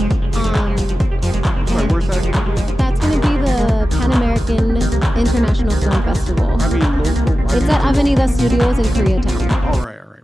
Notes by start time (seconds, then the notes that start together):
0.11 F3, kick, closed hi-hat, shekere
0.22 F1 G#3
0.33 F1 F3, open hi-hat, shekere
0.44 F1 F3, closed hi-hat, shekere
0.55 G#3, kick, clap, closed hi-hat, shekere
0.67 F1 G#3
0.78 F1 F3, kick, open hi-hat, shekere
0.89 F1 F3, closed hi-hat, shekere
1.00 C4, kick, closed hi-hat, shekere
1.11 F1 G4
1.23 F2 F3, open hi-hat, shekere
1.33 F1 G#3, closed hi-hat, shekere
1.45 F3, kick, clap, closed hi-hat, shekere
1.56 F1 C4
1.67 F1 F3, open hi-hat, shekere
1.79 F1 G#3, closed hi-hat, shekere
1.90 F3, kick, closed hi-hat, shekere
2.01 F1 G#3, open hi-hat
2.12 F1 F3, open hi-hat, shekere
2.23 F1 F3, closed hi-hat, shekere
2.34 G#3, kick, clap, closed hi-hat, shekere
2.46 F1 G#3
2.57 F1 F3, kick, open hi-hat, shekere
2.68 F1 F3, closed hi-hat, shekere
2.79 C4, kick, closed hi-hat, shekere
2.90 F1 G4
3.02 F2 F3, clap, open hi-hat, shekere
3.13 F1 G#3, closed hi-hat, shekere
3.24 F3, kick, clap, closed hi-hat, shekere
3.35 F1 C4
3.46 G1 F3, open hi-hat, shekere
3.58 F1 G#3, closed hi-hat, shekere
3.68 D#3, kick, closed hi-hat, shekere
3.80 C2 A#3
3.91 C2 D#3, open hi-hat, shekere
4.02 C2 D#3, closed hi-hat, shekere
4.13 A#3, kick, clap, closed hi-hat, shekere
4.25 C2 A#3
4.36 C2 D#3, kick, open hi-hat, shekere
4.47 C2 D#3, closed hi-hat, shekere
4.58 C4, kick, closed hi-hat, shekere
4.69 C2 G4, high conga
4.81 G1 D#3, open hi-hat, high conga, shekere
4.92 C2 A#3, closed hi-hat, shekere
5.03 D#3, kick, clap, closed hi-hat, shekere
5.14 C2 C4
5.25 C2 D#3, open hi-hat, shekere
5.37 C2 A#3, closed hi-hat, shekere
5.48 D#3, kick, closed hi-hat, shekere
5.59 C2 A#3, high conga
5.70 C2 D#3, open hi-hat, shekere
5.81 C2 D#3, closed hi-hat, shekere
5.93 A#3, kick, clap, closed hi-hat, shekere
6.04 C2 A#3
6.15 C2 D#3, kick, open hi-hat, shekere
6.26 C2 D#3, closed hi-hat, shekere
6.38 C4, kick, closed hi-hat, shekere
6.49 C2 G4
6.60 G1 D#3, open hi-hat, shekere
6.71 C2 A#3, closed hi-hat, shekere
6.82 D#3, kick, clap, closed hi-hat, shekere
6.93 C2 C4
7.05 C2 D#3, open hi-hat, shekere
7.16 C2 A#3, closed hi-hat, shekere
7.27 F3, kick, closed hi-hat, shekere
7.38 A#1 C4
7.49 A#1 F3, open hi-hat, shekere
7.61 A#1 F3, closed hi-hat, shekere
7.72 C4, kick, clap, closed hi-hat, shekere
7.83 A#1 C4
7.94 A#1 F3, kick, open hi-hat, shekere
8.05 A#1 F3, closed hi-hat, shekere
8.17 C#4, kick, closed hi-hat, shekere
8.28 A#1 A#3, high conga
8.39 A#2 F3, open hi-hat, high conga, shekere
8.50 A#1 C4, closed hi-hat, shekere
8.61 F3, kick, clap, closed hi-hat, shekere
8.73 A#1 C#4
8.84 A#1 F3, open hi-hat, shekere
8.95 A#1 C4, closed hi-hat, shekere
9.06 F3, kick, closed hi-hat, shekere
9.17 A#1 C4, high conga
9.28 A#1 F3, open hi-hat, high conga, shekere
9.40 A#1 F3, closed hi-hat, shekere
9.51 C4, kick, clap, closed hi-hat, shekere
9.62 A#1 C4
9.73 A#1 F3, kick, open hi-hat, shekere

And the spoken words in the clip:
Um, I'm sorry, where's that gonna be at? That's going to be the Pan American International Film Festival. I mean, local. I it's mean, at Avenida local? Studios in Koreatown. All right, all right.